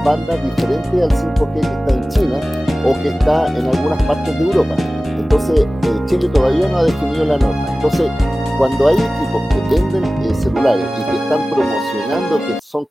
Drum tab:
HH |x-x-x-x-x-x-x-xx|x-x-x-x-x-xxx-xx|x-x-x-x-x-x-x-xx|x-x-x-x-x-xxx-xx|
SD |----o-------o---|----o----o--o---|----o-------o---|----o-------o---|
T1 |----------------|----------------|----------------|----------------|
T2 |----------------|----------------|----------------|----------------|
FT |----------------|----------------|----------------|----------------|
BD |--------o-o---o-|o-------o-----o-|--------o-o-----|o-------o-----o-|

HH |x-x-x-x-x-xx----|----------------|
SD |----o----o--o---|----------------|
T1 |-------------o--|----------------|
T2 |--------------o-|----------------|
FT |---------------o|----------------|
BD |--------o-o-----|----------------|